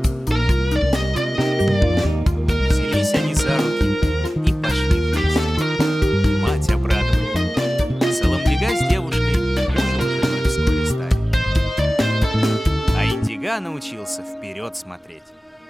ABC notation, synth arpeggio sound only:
X:1
M:5/4
L:1/8
Q:1/4=136
K:Eblyd
V:1 name="Synth arpeggio sound"
F E F E G F E G E G | F2 E E F E F E E F- | F E F E G F E G E G | F2 E E F E F E E F- |
F E F E G F E G E G | G2 =E E G E G E E G |]